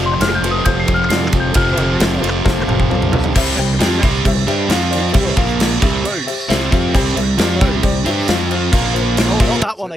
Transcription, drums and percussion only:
0.21 snare, ride
0.44 ride
0.65 kick, ride
0.88 kick, ride
1.10 snare, ride
1.33 kick, ride
1.54 kick, ride
1.77 ride
2.00 snare, ride
2.24 ride
2.46 kick, snare
2.58 high tom
2.69 mid tom
2.80 kick
2.91 mid tom
3.02 mid tom
3.13 floor tom
3.24 floor tom
3.36 kick, crash
3.58 crash
3.80 snare, crash
4.03 kick, crash
4.25 kick, crash
4.48 crash
4.70 snare, crash
4.93 crash
5.14 kick, crash
5.37 kick, crash
5.60 snare, crash
5.82 kick, crash
6.05 crash
6.28 crash
6.50 snare, crash
6.72 kick, crash
6.95 kick, crash
7.17 crash
7.38 snare, crash
7.61 kick, crash
7.83 kick, crash
8.06 crash
8.28 snare, crash
8.51 crash
8.73 kick, crash
8.96 crash
9.17 snare, crash
9.40 kick, crash

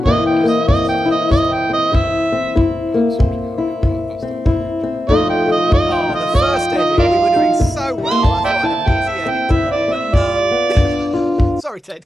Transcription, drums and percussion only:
0.06 kick
0.69 kick
1.31 kick
1.95 kick
2.57 kick
3.20 kick
3.83 kick
4.46 kick
5.09 kick
5.72 kick
6.35 kick
6.98 kick
7.61 kick
8.24 kick
8.88 kick
9.51 kick
10.14 kick
10.77 kick
11.40 kick

